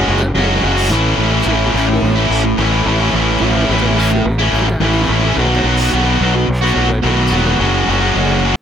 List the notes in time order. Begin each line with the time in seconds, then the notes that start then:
Already playing: G#3 C#4 F#4
0.07 F#1
0.21 muted distorted electric guitar stroke
0.35 F#1 F#3 G#3 C#4 F#4
0.62 F#1 F#3 G#3 C#4 F#4
0.76 G#3 C#4 F#4
0.90 A1 A2 E3 A3 C#4 E4
1.18 A1 E3 A3 C#4 E4
1.32 A3 C#4 E4
1.46 A1 A2 E3 A3 C#4 E4
1.73 A1 E3 A3 C#4 E4
1.88 muted distorted electric guitar stroke
2.02 A1
2.16 A3 C#4 E4
2.30 A1
2.44 muted distorted electric guitar stroke
2.57 A1 A2 E3 A3 C#4 E4
2.85 A1 E3 A3 C#4 E4
2.99 A3 C#4 E4
3.13 A1 A2 E3 A3 C#4 E4
3.41 A1 E3 A3 C#4 E4
3.55 A3 C#4 E4
3.69 A1 A2 E3 A3 C#4 E4
3.97 E3 A3 C#4 E4
4.12 muted distorted electric guitar stroke
4.25 A1
4.39 A3 C#4 E4
4.53 A1
4.68 muted distorted electric guitar stroke
4.80 A1 A2 E3 A3 C#4 E4
5.09 A1 E3 A3 C#4 E4
5.23 A3 C#4 E4
5.36 B1 B2 D#3 F#3 B3 F#4
5.64 B1 D#3 F#3 B3 F#4
5.78 F#3 B3 F#4
5.92 B1 B2 D#3 F#3 B3 F#4
6.20 B1 D#3 F#3 B3 F#4
6.35 muted distorted electric guitar stroke
6.48 B1
6.62 F#3 B3 F#4
6.76 B1
6.90 muted distorted electric guitar stroke
7.03 B1 B2 D#3 F#3 B3 F#4
7.31 E1 D#3 F#3 B3 F#4
7.45 F#3 B3 F#4
7.59 F#1 F#3 G#3 C#4 F#4
7.86 F#1 F#3 G#3 C#4 F#4
8.00 G#3 C#4 F#4
8.15 F#1 F#3 G#3 C#4 F#4
8.43 F#3 G#3 C#4 F#4